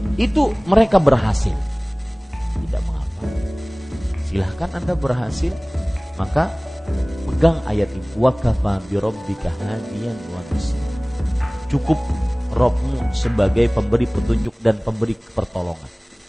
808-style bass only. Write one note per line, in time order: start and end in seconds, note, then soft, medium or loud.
0.06 0.53 A1 loud
0.52 1.16 C#3 loud
1.19 2.12 A1 loud
2.11 2.32 B1 loud
2.33 2.55 A1 loud
2.56 3.03 A1 loud
3.02 3.23 E2 loud
3.24 3.89 D2 loud
3.92 4.14 D2 loud
4.15 4.80 D2 loud
4.82 5.26 D3 medium
5.29 5.72 D2 medium
5.75 6.18 D2 loud
6.20 6.85 D2 loud
6.88 7.31 C2 loud
7.33 8.43 C2 loud
8.46 8.68 C2 medium
10.52 11.17 B1 loud
11.20 11.41 B1 loud
11.43 12.08 B1 loud
12.10 12.54 B1 medium
12.56 13.00 B1 loud
13.02 13.45 B1 loud
13.47 14.12 B1 loud
14.15 14.45 A1 loud